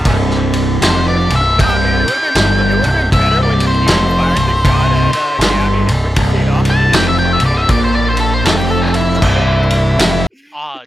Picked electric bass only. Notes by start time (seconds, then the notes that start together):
0.05 C1
0.82 F1
1.30 C1
1.59 C1
2.06 muted picked electric bass stroke
2.35 G1
2.83 C1
3.12 C1
3.88 F1
4.35 C1
4.65 C1
5.11 muted picked electric bass stroke
5.39 G1
5.87 C1
6.17 C1
6.92 F1
7.40 C1
7.69 A#1
8.45 F1
9.22 C1
9.98 F1